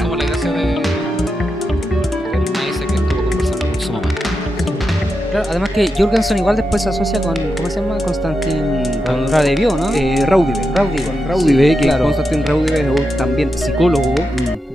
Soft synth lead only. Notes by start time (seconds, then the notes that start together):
0.00 F4
0.42 C#4
0.84 D#4
1.27 F4
1.91 F#4
2.12 E4
2.33 F#4
5.10 C#5
5.74 D#5
5.95 F5
6.38 F#5
6.59 F5
6.80 F5
7.15 C#5
7.44 A#4
7.65 C#5
8.29 D#5
9.35 C#5
9.78 F5
9.94 G#5
9.99 G5
11.70 D#5
12.71 D#5
12.76 C#5
13.61 D#5
13.68 C#5
13.74 D#5
13.82 F5
14.46 D#5